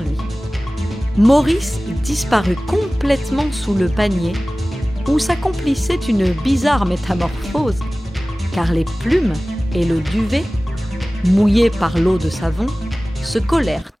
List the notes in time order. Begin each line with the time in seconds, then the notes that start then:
Already playing: A3 E4
0.06 A1 A2 A4, kick, cabasa
0.19 A3, snare, cabasa, high woodblock
0.30 A2, open hi-hat, cabasa
0.43 A1 A2, cabasa
0.54 C3, kick, clap, cabasa
0.67 A2, cabasa, high woodblock
0.77 E2 G3, open hi-hat, cabasa
0.91 A2, snare, cabasa
1.01 A3, kick, cabasa
1.14 A1 A2, cabasa
1.25 A2, open hi-hat, cabasa, high woodblock
1.38 C3, cabasa
1.49 A1 A2, kick, clap, cabasa
1.62 G3, cabasa
1.73 A2, open hi-hat, cabasa
1.86 A3, cabasa
1.96 A1 A2, kick, cabasa
2.10 A2, snare, cabasa
2.20 C3, open hi-hat, cabasa
2.33 A1 A2, cabasa
2.44 G3, kick, clap, cabasa
2.57 A2, cabasa, high woodblock
2.68 E2 A3, open hi-hat, cabasa
2.81 A2, snare, cabasa
2.92 A2, kick, cabasa
3.05 A1 C3, cabasa, high woodblock
3.15 A2, open hi-hat, cabasa
3.29 G3, cabasa
3.39 A1 A2, kick, clap, cabasa
3.53 A3, cabasa
3.63 A2, open hi-hat, cabasa
3.76 A2, cabasa
3.87 A1 C3, kick, cabasa
4.00 A2, snare, cabasa, high woodblock
4.11 G3, open hi-hat, cabasa
4.24 A1 A2, cabasa
4.35 A3, kick, clap, cabasa
4.48 A2, cabasa, high woodblock
4.58 E2 A2, open hi-hat, cabasa
4.72 C3, snare, cabasa
4.82 A2, kick, cabasa
4.95 A1 G3, cabasa
5.06 A2, open hi-hat, cabasa, high woodblock
5.19 A3, cabasa
5.30 A1 A2, kick, clap, cabasa
5.43 A2, cabasa
5.54 C3, open hi-hat, cabasa
5.67 A2, cabasa
5.77 A1 G3, kick, cabasa
5.91 A2, snare, cabasa, high woodblock
6.01 A3, open hi-hat, cabasa
6.14 A1 A2, cabasa
6.25 A2, kick, clap, cabasa
6.38 C3, cabasa, high woodblock
6.49 E2 A2, open hi-hat, cabasa
6.62 G3, snare, cabasa
6.73 A2, kick, high tom, cabasa
6.86 A1 A3, snare, cabasa, high woodblock
6.96 A2, open hi-hat, cabasa
7.10 A2, snare, cabasa
7.20 E1 C3, kick, snare, clap, cabasa
7.33 A2, snare, cabasa
7.44 G3, snare, open hi-hat, cabasa
7.57 A2, mid tom, cabasa
7.68 A1 A2 C5, kick, cabasa
7.81 A3, snare, cabasa, high woodblock
7.92 A2, open hi-hat, cabasa
8.05 A1 A2, cabasa
8.15 C3, kick, clap, cabasa
8.29 A2, cabasa, high woodblock
8.39 E2 G3, open hi-hat, cabasa
8.52 A2, snare, cabasa
8.63 A3, kick, cabasa
8.76 A1 A2, cabasa
8.87 A2, open hi-hat, cabasa, high woodblock
9.00 C3, cabasa
9.11 A1 A2, kick, clap, cabasa
9.24 G3, cabasa
9.34 A2, open hi-hat, cabasa
9.48 A3, cabasa
9.58 A1 A2, kick, cabasa
9.71 A2, snare, cabasa
9.82 C3, open hi-hat, cabasa
9.95 A1 A2, cabasa
10.06 G3, kick, clap, cabasa
10.19 A2, cabasa, high woodblock
10.30 E2 A3, open hi-hat, cabasa
10.43 A2, snare, cabasa
10.54 A2, kick, cabasa
10.67 A1 C3, cabasa, high woodblock
10.77 A2, open hi-hat, cabasa
10.91 G3, cabasa
11.01 A1 A2, kick, clap, cabasa
11.14 A3, cabasa
11.25 A2, open hi-hat, cabasa
11.38 A2, cabasa
11.49 A1 C3, kick, cabasa
11.62 A2, snare, cabasa, high woodblock
11.73 G3, open hi-hat, cabasa
11.86 A1 A2, cabasa
11.96 A3, kick, clap, cabasa
12.10 A2, cabasa, high woodblock
12.20 E2 A2, open hi-hat, cabasa
12.33 C3, snare, cabasa
12.44 A2, kick, cabasa
12.57 A1 G3, cabasa
12.68 A2, open hi-hat, cabasa, high woodblock
12.81 A3, cabasa
12.92 A1 A2, kick, clap, cabasa
13.05 A2, cabasa
13.15 C3, open hi-hat, cabasa
13.29 A2, cabasa
13.39 A1 G3, kick, cabasa
13.52 A2, snare, cabasa
13.63 A3, open hi-hat, cabasa
13.76 A1 A2, cabasa